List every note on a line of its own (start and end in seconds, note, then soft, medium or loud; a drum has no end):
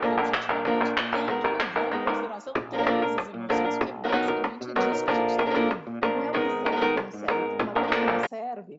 0.02 0.62 A#1 loud
0.02 0.17 D3 medium
0.02 0.18 F3 medium
0.02 0.18 A#3 medium
0.02 0.18 D4 medium
0.02 0.17 A#4 medium
0.02 cajon bass loud
0.18 0.33 A#3 soft
0.18 0.34 D4 soft
0.18 0.33 A#4 medium
0.34 muted nylon-string guitar stroke medium
0.34 cajon slap medium
0.34 clap medium
0.50 0.65 A#3 soft
0.50 0.65 D4 medium
0.50 0.65 A#4 medium
0.50 cajon bass medium
0.50 clap soft
0.65 0.81 D3 medium
0.65 0.81 F3 medium
0.65 0.81 A#3 medium
0.65 0.81 D4 medium
0.65 0.81 A#4 medium
0.65 cajon bass loud
0.81 0.96 A#2 medium
0.81 0.97 A#3 soft
0.81 0.97 D4 medium
0.81 0.97 A#4 medium
0.97 1.12 A#2 medium
0.97 muted nylon-string guitar stroke medium
0.97 cajon slap loud
0.97 clap medium
1.12 1.28 A#1 medium
1.12 1.29 A#3 soft
1.12 1.29 D4 medium
1.12 1.29 A#4 medium
1.12 cajon slap soft
1.12 clap soft
1.28 1.88 G#1 loud
1.28 1.44 D#3 medium
1.28 1.44 G#3 medium
1.28 1.44 B3 medium
1.28 1.44 D#4 medium
1.28 1.43 A#4 medium
1.28 cajon bass loud
1.44 1.60 B3 soft
1.44 1.60 D#4 soft
1.44 1.60 A#4 medium
1.60 muted nylon-string guitar stroke medium
1.60 cajon slap loud
1.60 clap medium
1.76 1.91 B3 soft
1.76 1.92 D#4 medium
1.76 1.91 A#4 medium
1.76 cajon bass medium
1.76 clap soft
1.91 2.07 D#3 medium
1.91 2.07 G#3 medium
1.91 2.07 B3 medium
1.91 2.08 D#4 medium
1.91 2.07 A#4 medium
1.91 cajon bass medium
1.91 cajon slap soft
2.08 2.23 G#2 medium
2.08 2.24 B3 soft
2.08 2.24 D#4 medium
2.08 2.23 A#4 medium
2.55 3.15 A#1 loud
2.55 muted nylon-string guitar stroke medium
2.55 cajon bass loud
2.73 2.76 F3 medium
2.73 2.77 A#3 medium
2.73 2.77 D4 medium
2.73 2.77 A#4 medium
2.78 2.81 F3 medium
2.78 2.82 A#3 medium
2.78 2.82 D4 medium
2.78 2.82 A#4 medium
2.82 2.86 F3 medium
2.82 2.86 A#3 medium
2.82 2.86 D4 medium
2.82 2.87 A#4 medium
2.86 3.02 D3 loud
2.86 3.02 F3 medium
2.86 3.02 A#3 medium
2.86 3.02 D4 loud
2.86 3.01 A#4 loud
2.86 cajon slap loud
3.02 3.17 A#3 soft
3.02 3.17 D4 medium
3.02 3.17 A#4 medium
3.02 cajon bass medium
3.18 muted nylon-string guitar stroke medium
3.18 cajon bass loud
3.18 cajon slap soft
3.34 3.49 A#2 loud
3.49 3.65 A#2 medium
3.49 3.65 D3 medium
3.49 3.65 F3 medium
3.49 3.65 A#3 medium
3.49 3.64 D4 medium
3.49 3.63 A#4 medium
3.49 cajon slap loud
3.65 3.81 A#1 medium
3.65 3.81 A#3 medium
3.65 3.81 D4 medium
3.65 3.80 A#4 medium
3.81 4.41 B1 loud
3.81 muted nylon-string guitar stroke medium
3.81 cajon bass loud
4.04 4.07 D#3 medium
4.04 4.07 F#3 medium
4.04 4.07 B3 medium
4.04 4.08 D#4 medium
4.04 4.08 A#4 medium
4.08 4.11 D#3 medium
4.08 4.12 F#3 medium
4.08 4.12 B3 medium
4.08 4.12 D#4 medium
4.08 4.12 A#4 medium
4.12 4.28 B2 medium
4.12 4.28 D#3 loud
4.12 4.28 F#3 medium
4.12 4.28 B3 loud
4.12 4.28 D#4 loud
4.12 4.27 A#4 medium
4.12 cajon slap loud
4.28 4.43 F#3 medium
4.28 4.44 B3 medium
4.28 4.44 D#4 medium
4.28 4.44 A#4 medium
4.28 cajon bass medium
4.44 muted nylon-string guitar stroke medium
4.44 cajon bass loud
4.44 cajon slap soft
4.61 4.76 B2 loud
4.75 4.91 B2 medium
4.75 4.91 B2 loud
4.75 4.91 D#3 medium
4.75 4.92 F#3 medium
4.75 4.92 B3 medium
4.75 4.91 D#4 medium
4.75 4.90 A#4 loud
4.75 cajon slap loud
4.91 5.07 B1 medium
4.91 5.07 F#3 soft
4.91 5.08 B3 medium
4.91 5.07 D#4 medium
4.91 5.07 A#4 medium
4.91 cajon slap soft
5.07 5.68 A#1 loud
5.07 5.38 D3 medium
5.07 5.39 F3 medium
5.07 5.39 A#3 medium
5.07 5.38 D4 loud
5.07 5.37 A#4 medium
5.07 cajon bass loud
5.38 5.45 A#3 soft
5.38 5.45 D4 medium
5.38 5.46 A#4 medium
5.38 cajon slap loud
5.46 5.49 F3 medium
5.46 5.49 A#3 medium
5.46 5.50 D4 medium
5.46 5.50 A#4 medium
5.50 5.54 F3 medium
5.50 5.54 A#3 medium
5.50 5.54 D4 medium
5.50 5.55 A#4 medium
5.55 5.69 D3 loud
5.55 5.69 F3 loud
5.55 5.70 A#3 medium
5.55 5.70 D4 medium
5.55 5.70 A#4 loud
5.55 cajon bass loud
5.70 muted nylon-string guitar stroke medium
5.70 cajon bass loud
5.70 cajon slap soft
5.87 6.02 A#2 medium
6.02 6.18 A#2 loud
6.02 6.33 F3 medium
6.02 6.33 A#3 medium
6.02 6.34 D4 medium
6.02 6.34 A#4 medium
6.02 cajon slap loud
6.19 6.34 A#1 medium
6.19 cajon slap soft
6.33 6.94 G#1 loud
6.33 6.65 D#3 medium
6.33 6.65 G#3 medium
6.33 6.65 B3 medium
6.33 6.65 D#4 medium
6.33 6.64 A#4 medium
6.33 cajon bass loud
6.65 6.71 B3 medium
6.65 6.71 D#4 medium
6.65 6.71 A#4 medium
6.65 cajon slap loud
6.72 6.75 G#3 medium
6.72 6.75 B3 medium
6.72 6.76 D#4 medium
6.72 6.76 A#4 medium
6.76 6.80 G#3 medium
6.76 6.80 B3 medium
6.76 6.80 D#4 medium
6.76 6.81 A#4 medium
6.81 6.96 D#3 medium
6.81 6.96 G#3 medium
6.81 6.96 B3 medium
6.81 6.96 D#4 medium
6.81 6.96 A#4 loud
6.81 cajon bass loud
6.97 muted nylon-string guitar stroke medium
6.97 cajon bass loud
7.13 7.28 G#2 medium
7.13 cajon slap soft
7.28 7.44 G#2 loud
7.28 7.60 G#3 medium
7.28 7.60 B3 medium
7.28 7.60 D#4 medium
7.28 7.61 A#4 medium
7.28 cajon slap loud
7.44 7.60 G#1 medium
7.44 cajon slap soft
7.59 8.20 A#1 loud
7.59 muted nylon-string guitar stroke medium
7.59 cajon bass loud
7.75 7.82 A#3 medium
7.75 7.83 D4 medium
7.75 7.83 A#4 medium
7.83 7.86 F3 medium
7.83 7.87 A#3 medium
7.83 7.87 D4 medium
7.83 7.87 A#4 medium
7.87 7.91 F3 medium
7.87 7.91 A#3 medium
7.87 7.92 D4 medium
7.87 7.92 A#4 medium
7.92 8.22 D3 medium
7.92 8.23 F3 medium
7.92 8.23 A#3 loud
7.92 8.24 D4 loud
7.92 8.24 A#4 medium
7.92 cajon slap loud
7.92 clap medium
8.07 cajon bass medium
8.07 clap medium
8.23 8.27 D3 medium
8.23 8.27 F3 medium
8.23 8.27 A#3 medium
8.23 cajon bass loud